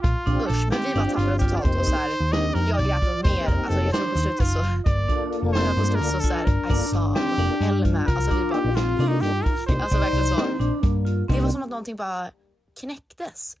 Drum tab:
CC |-------|-------|-------|-------|
HH |xxxxxxx|xxxxxxx|xxxxxxx|xxxxxxx|
SD |---o---|---o---|---o---|---o---|
BD |oo----o|oo----o|oo---o-|oo----o|

CC |-------|-------|-------|x------|
HH |xxxxxxx|xxxxxxx|xxxxxxx|-------|
SD |---o---|---oo--|---o---|-------|
BD |oo----o|oo----o|oo---o-|o------|